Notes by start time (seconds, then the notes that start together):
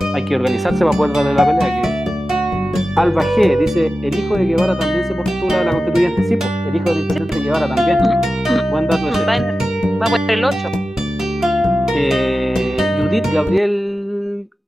Already playing: D#5
0.00 G2 D#5, high conga
0.23 high conga
0.47 G4, high conga
0.70 D2, high conga
0.92 D5, high conga
1.15 D4, high conga
1.38 F#5, high conga
1.60 F#4, high conga
1.83 D2 D5 E5, high conga
2.06 D5, high conga
2.29 F#4, high conga
2.52 G1, high conga
2.73 C#5 D5, high conga
2.97 B4, high conga
3.20 B4 D5, high conga
3.43 high conga
3.66 D2 D5, high conga
3.89 high conga
4.12 G4, high conga
4.35 C2, high conga
4.58 D#5, high conga
4.81 D#4, high conga
5.03 high conga
5.26 G4, high conga
5.49 D#2 D#4, high conga
5.72 high conga, low conga
5.95 A#4, high conga, low conga
6.17 G2, high conga
6.41 D4, high conga
6.64 high conga
6.86 G4, high conga
7.10 high conga
7.31 D2 D5
7.54 G4, high conga
7.77 F4, high conga
7.99 C2, high conga
8.23 A#4
8.45 D#4, high conga
8.69 high conga
8.91 G4, high conga
9.14 G2 D#4, high conga
9.37 high conga, low conga
9.60 A#4, high conga, low conga
9.83 G2, high conga
10.06 D4, high conga
10.28 high conga
10.50 G4, high conga
10.73 high conga
10.97 D2 D5
11.19 G4, high conga
11.42 F4, high conga
11.64 C2, high conga
11.88 A#4
12.10 D#4, high conga
12.33 high conga
12.56 G4, high conga
12.78 G2 D#4, high conga
13.02 high conga, low conga
13.24 A#4, high conga, low conga
13.47 G2, high conga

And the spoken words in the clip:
Hay que organizarse para poder darle la pelea. Que... Alba G dice, el hijo de Guevara también se postula a la constituyente. Sí, pues, el hijo del intendente Guevara también. Buen dato ese. Va, por el 8. Eh, Judith Gabriel